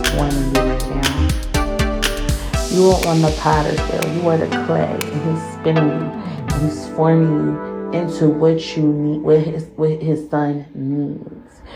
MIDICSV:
0, 0, Header, 1, 6, 480
1, 0, Start_track
1, 0, Key_signature, 1, "major"
1, 0, Tempo, 495868
1, 534, Time_signature, 4, 2, 24, 8
1, 11196, End_track
2, 0, Start_track
2, 0, Title_t, "Synth pluck"
2, 0, Program_c, 0, 84
2, 0, Note_on_c, 0, 59, 98
2, 0, Note_on_c, 0, 66, 88
2, 0, Note_on_c, 0, 67, 86
2, 0, Note_on_c, 0, 76, 107
2, 147, Note_off_c, 0, 59, 0
2, 148, Note_off_c, 0, 66, 0
2, 148, Note_off_c, 0, 67, 0
2, 150, Note_off_c, 0, 76, 0
2, 532, Note_on_c, 0, 60, 93
2, 533, Note_on_c, 0, 63, 85
2, 535, Note_on_c, 0, 67, 84
2, 537, Note_on_c, 0, 75, 103
2, 974, Note_off_c, 0, 60, 0
2, 974, Note_off_c, 0, 63, 0
2, 975, Note_off_c, 0, 67, 0
2, 976, Note_off_c, 0, 75, 0
2, 1493, Note_on_c, 0, 57, 99
2, 1495, Note_on_c, 0, 62, 92
2, 1496, Note_on_c, 0, 67, 87
2, 1498, Note_on_c, 0, 74, 112
2, 1688, Note_off_c, 0, 57, 0
2, 1689, Note_off_c, 0, 62, 0
2, 1690, Note_off_c, 0, 67, 0
2, 1691, Note_off_c, 0, 74, 0
2, 1735, Note_on_c, 0, 57, 100
2, 1737, Note_on_c, 0, 62, 88
2, 1738, Note_on_c, 0, 67, 88
2, 1741, Note_on_c, 0, 74, 109
2, 2069, Note_off_c, 0, 57, 0
2, 2069, Note_off_c, 0, 62, 0
2, 2070, Note_off_c, 0, 67, 0
2, 2071, Note_off_c, 0, 74, 0
2, 2452, Note_on_c, 0, 59, 81
2, 2455, Note_on_c, 0, 67, 78
2, 2457, Note_on_c, 0, 76, 93
2, 2894, Note_off_c, 0, 59, 0
2, 2895, Note_off_c, 0, 67, 0
2, 2896, Note_off_c, 0, 76, 0
2, 3654, Note_on_c, 0, 59, 89
2, 3656, Note_on_c, 0, 67, 76
2, 3659, Note_on_c, 0, 76, 98
2, 3988, Note_off_c, 0, 59, 0
2, 3989, Note_off_c, 0, 67, 0
2, 3990, Note_off_c, 0, 76, 0
2, 4374, Note_on_c, 0, 59, 84
2, 4376, Note_on_c, 0, 67, 75
2, 4378, Note_on_c, 0, 78, 90
2, 4814, Note_off_c, 0, 59, 0
2, 4816, Note_off_c, 0, 67, 0
2, 4817, Note_off_c, 0, 78, 0
2, 5574, Note_on_c, 0, 59, 87
2, 5577, Note_on_c, 0, 67, 78
2, 5578, Note_on_c, 0, 76, 94
2, 5908, Note_off_c, 0, 59, 0
2, 5910, Note_off_c, 0, 67, 0
2, 5910, Note_off_c, 0, 76, 0
2, 6274, Note_on_c, 0, 59, 82
2, 6294, Note_on_c, 0, 67, 74
2, 6314, Note_on_c, 0, 76, 84
2, 10104, Note_off_c, 0, 59, 0
2, 10124, Note_off_c, 0, 67, 0
2, 10144, Note_off_c, 0, 76, 0
2, 11196, End_track
3, 0, Start_track
3, 0, Title_t, "Analog synth pad"
3, 0, Program_c, 1, 89
3, 0, Note_on_c, 1, 52, 82
3, 0, Note_on_c, 1, 64, 74
3, 0, Note_on_c, 1, 71, 89
3, 0, Note_on_c, 1, 78, 75
3, 497, Note_off_c, 1, 64, 0
3, 497, Note_off_c, 1, 71, 0
3, 518, Note_off_c, 1, 52, 0
3, 518, Note_off_c, 1, 78, 0
3, 537, Note_on_c, 1, 60, 77
3, 537, Note_on_c, 1, 63, 67
3, 1486, Note_off_c, 1, 60, 0
3, 1486, Note_off_c, 1, 63, 0
3, 1495, Note_on_c, 1, 62, 72
3, 1496, Note_on_c, 1, 57, 80
3, 2442, Note_off_c, 1, 57, 0
3, 2445, Note_off_c, 1, 62, 0
3, 2453, Note_on_c, 1, 43, 77
3, 2453, Note_on_c, 1, 52, 68
3, 2454, Note_on_c, 1, 57, 73
3, 2454, Note_on_c, 1, 59, 71
3, 2455, Note_on_c, 1, 67, 90
3, 4355, Note_off_c, 1, 67, 0
3, 4375, Note_on_c, 1, 69, 86
3, 6255, Note_off_c, 1, 43, 0
3, 6255, Note_off_c, 1, 52, 0
3, 6256, Note_off_c, 1, 57, 0
3, 6256, Note_off_c, 1, 59, 0
3, 6276, Note_off_c, 1, 69, 0
3, 6295, Note_on_c, 1, 64, 72
3, 6296, Note_on_c, 1, 55, 75
3, 6296, Note_on_c, 1, 62, 68
3, 6296, Note_on_c, 1, 69, 68
3, 6296, Note_on_c, 1, 71, 82
3, 10125, Note_off_c, 1, 64, 0
3, 10126, Note_off_c, 1, 55, 0
3, 10126, Note_off_c, 1, 62, 0
3, 10126, Note_off_c, 1, 69, 0
3, 10126, Note_off_c, 1, 71, 0
3, 11196, End_track
4, 0, Start_track
4, 0, Title_t, "Sub bass"
4, 0, Program_c, 2, 38
4, 54, Note_on_c, 2, 31, 108
4, 242, Note_off_c, 2, 31, 0
4, 295, Note_on_c, 2, 26, 93
4, 483, Note_off_c, 2, 26, 0
4, 534, Note_on_c, 2, 27, 116
4, 822, Note_off_c, 2, 27, 0
4, 900, Note_on_c, 2, 27, 96
4, 989, Note_off_c, 2, 27, 0
4, 1014, Note_on_c, 2, 39, 48
4, 1065, Note_off_c, 2, 39, 0
4, 1138, Note_on_c, 2, 39, 102
4, 1228, Note_off_c, 2, 39, 0
4, 1379, Note_on_c, 2, 27, 89
4, 1468, Note_off_c, 2, 27, 0
4, 1496, Note_on_c, 2, 26, 116
4, 1683, Note_off_c, 2, 26, 0
4, 1738, Note_on_c, 2, 26, 50
4, 1788, Note_off_c, 2, 26, 0
4, 1861, Note_on_c, 2, 26, 91
4, 2049, Note_off_c, 2, 26, 0
4, 2101, Note_on_c, 2, 26, 86
4, 2189, Note_off_c, 2, 26, 0
4, 2215, Note_on_c, 2, 30, 97
4, 2403, Note_off_c, 2, 30, 0
4, 11196, End_track
5, 0, Start_track
5, 0, Title_t, "Downlifter"
5, 0, Program_c, 3, 103
5, 2456, Note_on_c, 3, 60, 86
5, 6295, Note_off_c, 3, 60, 0
5, 11196, End_track
6, 0, Start_track
6, 0, Title_t, "Drums"
6, 54, Note_on_c, 9, 39, 127
6, 54, Note_on_c, 9, 42, 101
6, 54, Note_on_c, 9, 54, 96
6, 151, Note_off_c, 9, 39, 0
6, 151, Note_off_c, 9, 42, 0
6, 151, Note_off_c, 9, 54, 0
6, 182, Note_on_c, 9, 42, 53
6, 279, Note_off_c, 9, 42, 0
6, 293, Note_on_c, 9, 54, 47
6, 296, Note_on_c, 9, 46, 84
6, 390, Note_off_c, 9, 54, 0
6, 393, Note_off_c, 9, 46, 0
6, 533, Note_on_c, 9, 42, 94
6, 536, Note_on_c, 9, 54, 37
6, 630, Note_off_c, 9, 42, 0
6, 633, Note_off_c, 9, 54, 0
6, 775, Note_on_c, 9, 42, 83
6, 775, Note_on_c, 9, 54, 53
6, 872, Note_off_c, 9, 42, 0
6, 872, Note_off_c, 9, 54, 0
6, 1013, Note_on_c, 9, 39, 112
6, 1014, Note_on_c, 9, 54, 85
6, 1015, Note_on_c, 9, 42, 92
6, 1110, Note_off_c, 9, 39, 0
6, 1110, Note_off_c, 9, 54, 0
6, 1112, Note_off_c, 9, 42, 0
6, 1253, Note_on_c, 9, 42, 73
6, 1255, Note_on_c, 9, 54, 48
6, 1256, Note_on_c, 9, 36, 101
6, 1349, Note_off_c, 9, 42, 0
6, 1352, Note_off_c, 9, 54, 0
6, 1353, Note_off_c, 9, 36, 0
6, 1383, Note_on_c, 9, 42, 46
6, 1480, Note_off_c, 9, 42, 0
6, 1495, Note_on_c, 9, 42, 104
6, 1495, Note_on_c, 9, 54, 54
6, 1496, Note_on_c, 9, 36, 94
6, 1591, Note_off_c, 9, 54, 0
6, 1592, Note_off_c, 9, 42, 0
6, 1593, Note_off_c, 9, 36, 0
6, 1734, Note_on_c, 9, 42, 73
6, 1734, Note_on_c, 9, 54, 29
6, 1737, Note_on_c, 9, 36, 98
6, 1831, Note_off_c, 9, 42, 0
6, 1831, Note_off_c, 9, 54, 0
6, 1833, Note_off_c, 9, 36, 0
6, 1974, Note_on_c, 9, 54, 95
6, 1975, Note_on_c, 9, 39, 122
6, 1975, Note_on_c, 9, 42, 100
6, 2071, Note_off_c, 9, 54, 0
6, 2072, Note_off_c, 9, 39, 0
6, 2072, Note_off_c, 9, 42, 0
6, 2102, Note_on_c, 9, 42, 54
6, 2199, Note_off_c, 9, 42, 0
6, 2213, Note_on_c, 9, 54, 50
6, 2215, Note_on_c, 9, 46, 85
6, 2216, Note_on_c, 9, 36, 108
6, 2310, Note_off_c, 9, 54, 0
6, 2312, Note_off_c, 9, 36, 0
6, 2312, Note_off_c, 9, 46, 0
6, 2456, Note_on_c, 9, 36, 107
6, 2552, Note_off_c, 9, 36, 0
6, 2823, Note_on_c, 9, 36, 92
6, 2919, Note_off_c, 9, 36, 0
6, 2933, Note_on_c, 9, 26, 106
6, 3030, Note_off_c, 9, 26, 0
6, 3176, Note_on_c, 9, 36, 85
6, 3273, Note_off_c, 9, 36, 0
6, 3417, Note_on_c, 9, 36, 86
6, 3513, Note_off_c, 9, 36, 0
6, 3657, Note_on_c, 9, 36, 86
6, 3754, Note_off_c, 9, 36, 0
6, 3895, Note_on_c, 9, 26, 106
6, 3992, Note_off_c, 9, 26, 0
6, 4851, Note_on_c, 9, 26, 100
6, 4948, Note_off_c, 9, 26, 0
6, 5813, Note_on_c, 9, 48, 54
6, 5910, Note_off_c, 9, 48, 0
6, 5940, Note_on_c, 9, 47, 56
6, 6037, Note_off_c, 9, 47, 0
6, 6053, Note_on_c, 9, 45, 79
6, 6150, Note_off_c, 9, 45, 0
6, 6178, Note_on_c, 9, 43, 82
6, 6275, Note_off_c, 9, 43, 0
6, 6292, Note_on_c, 9, 43, 91
6, 6292, Note_on_c, 9, 46, 78
6, 6293, Note_on_c, 9, 36, 96
6, 6389, Note_off_c, 9, 36, 0
6, 6389, Note_off_c, 9, 43, 0
6, 6389, Note_off_c, 9, 46, 0
6, 11196, End_track
0, 0, End_of_file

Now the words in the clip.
forming you right now. You are on the potter's wheel. You are the clay, and He's spinning you, and He's forming you into what you need, what His what His Son needs.